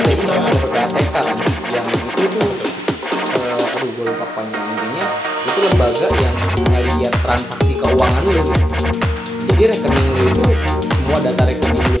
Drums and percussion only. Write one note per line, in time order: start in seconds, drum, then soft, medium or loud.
0.05 kick loud
0.05 snare medium
0.05 closed hi-hat medium
0.19 closed hi-hat soft
0.28 closed hi-hat medium
0.28 open hi-hat loud
0.43 closed hi-hat medium
0.52 kick loud
0.52 snare medium
0.52 snare loud
0.52 closed hi-hat medium
0.66 closed hi-hat soft
0.75 snare soft
0.75 closed hi-hat medium
0.75 open hi-hat medium
0.90 closed hi-hat medium
0.99 kick loud
0.99 snare medium
0.99 closed hi-hat medium
1.14 closed hi-hat soft
1.23 closed hi-hat medium
1.23 open hi-hat loud
1.37 snare soft
1.37 closed hi-hat soft
1.46 kick loud
1.46 snare loud
1.46 snare medium
1.46 closed hi-hat medium
1.70 closed hi-hat medium
1.70 open hi-hat medium
1.84 snare soft
1.84 closed hi-hat medium
1.94 kick loud
1.94 snare medium
1.94 closed hi-hat medium
2.08 closed hi-hat soft
2.17 snare medium
2.17 closed hi-hat medium
2.17 open hi-hat loud
2.32 closed hi-hat medium
2.41 kick loud
2.41 snare loud
2.41 snare medium
2.41 closed hi-hat medium
2.64 snare medium
2.64 open hi-hat loud
2.64 open hi-hat medium
2.79 closed hi-hat medium
2.88 kick loud
2.88 snare medium
2.88 closed hi-hat medium
3.03 closed hi-hat soft
3.12 snare medium
3.12 closed hi-hat medium
3.12 open hi-hat loud
3.26 snare soft
3.26 closed hi-hat soft
3.35 kick loud
3.35 snare medium
3.35 snare loud
3.35 closed hi-hat medium
3.50 snare soft
3.59 snare medium
3.59 closed hi-hat medium
3.59 open hi-hat medium
3.73 snare soft
3.73 closed hi-hat medium
5.48 snare medium
5.62 snare medium
5.72 kick loud
5.72 closed hi-hat medium
5.72 tambourine medium
5.72 crash loud
5.95 closed hi-hat medium
5.95 open hi-hat loud
5.95 tambourine loud
6.10 closed hi-hat medium
6.10 tambourine soft
6.19 kick loud
6.19 snare loud
6.19 clap loud
6.19 closed hi-hat medium
6.19 tambourine medium
6.33 closed hi-hat soft
6.42 clap soft
6.42 open hi-hat medium
6.42 tambourine medium
6.57 closed hi-hat medium
6.57 tambourine soft
6.66 kick loud
6.66 closed hi-hat medium
6.66 tambourine medium
6.90 closed hi-hat medium
6.90 open hi-hat loud
6.90 tambourine medium
7.04 snare soft
7.04 closed hi-hat medium
7.04 tambourine soft
7.13 kick loud
7.13 snare loud
7.13 clap loud
7.13 closed hi-hat medium
7.13 tambourine medium
7.28 snare soft
7.28 closed hi-hat soft
7.37 closed hi-hat medium
7.37 open hi-hat medium
7.37 tambourine medium
7.51 snare soft
7.51 closed hi-hat medium
7.51 tambourine soft
7.61 kick loud
7.61 closed hi-hat medium
7.61 tambourine medium
7.84 closed hi-hat medium
7.84 open hi-hat loud
7.84 tambourine medium
7.99 closed hi-hat medium
7.99 tambourine soft
8.08 kick loud
8.08 snare loud
8.08 clap loud
8.08 closed hi-hat medium
8.08 tambourine medium
8.22 closed hi-hat soft
8.31 closed hi-hat medium
8.31 open hi-hat medium
8.31 tambourine loud
8.46 closed hi-hat medium
8.46 tambourine soft
8.55 kick loud
8.55 closed hi-hat medium
8.55 tambourine medium
8.69 closed hi-hat soft
8.69 tambourine soft
8.78 closed hi-hat medium
8.78 open hi-hat loud
8.78 tambourine loud
8.93 snare soft
8.93 closed hi-hat medium
8.93 tambourine soft
9.02 kick loud
9.02 snare loud
9.02 clap loud
9.02 closed hi-hat medium
9.02 tambourine medium
9.17 clap soft
9.17 closed hi-hat soft
9.17 tambourine soft
9.26 closed hi-hat medium
9.26 open hi-hat loud
9.26 tambourine loud
9.40 snare soft
9.40 closed hi-hat medium
9.40 tambourine soft
9.50 kick loud
9.50 closed hi-hat medium
9.50 tambourine medium
9.73 closed hi-hat medium
9.73 open hi-hat loud
9.73 tambourine medium
9.88 closed hi-hat medium
9.88 tambourine soft
9.97 kick loud
9.97 snare loud
9.97 clap loud
9.97 closed hi-hat medium
9.97 tambourine medium
10.11 closed hi-hat soft
10.20 clap soft
10.20 open hi-hat loud
10.20 open hi-hat medium
10.20 tambourine loud
10.34 closed hi-hat medium
10.34 tambourine soft
10.44 kick loud
10.44 closed hi-hat medium
10.44 tambourine medium
10.68 closed hi-hat medium
10.68 open hi-hat loud
10.68 tambourine loud
10.82 snare soft
10.82 closed hi-hat medium
10.82 tambourine soft
10.91 kick loud
10.91 snare loud
10.91 clap loud
10.91 closed hi-hat medium
10.91 tambourine medium
11.06 snare soft
11.06 closed hi-hat soft
11.15 closed hi-hat medium
11.15 open hi-hat loud
11.15 tambourine loud
11.29 snare soft
11.29 closed hi-hat medium
11.29 tambourine soft
11.38 kick loud
11.38 closed hi-hat medium
11.38 tambourine soft
11.62 closed hi-hat medium
11.62 open hi-hat loud
11.62 tambourine medium
11.76 closed hi-hat medium
11.76 tambourine soft
11.86 kick loud
11.86 snare loud
11.86 clap loud
11.86 closed hi-hat medium
11.86 tambourine medium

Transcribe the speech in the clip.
ada ini kita kan ada PPATK kan yang itu tuh apa tuh, apa tuh? eh, aduh gue lupa panjang intinya itu lembaga yang ngeliat transaksi keuangan lu gitu jadi rekening lu itu semua data rekening lu